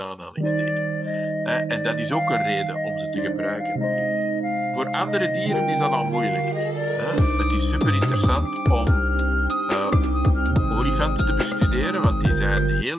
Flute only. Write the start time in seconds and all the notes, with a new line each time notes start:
0.42 D5
1.05 D#5
1.47 D#5
1.68 D5
2.10 F5
2.74 D#5
3.16 D5
3.37 D#5
3.59 F5
3.80 D#5
4.42 F5
4.85 F5
5.06 D#5
5.49 G5
6.12 F5
6.54 D#5
6.75 D5
7.18 D6
7.81 D#6
8.23 D#6
8.44 D6
8.87 F6
9.50 D#6
9.92 D6
10.13 D#6
10.35 F6
10.56 D#6
11.19 F6
11.61 F6
11.82 D#6
12.25 G6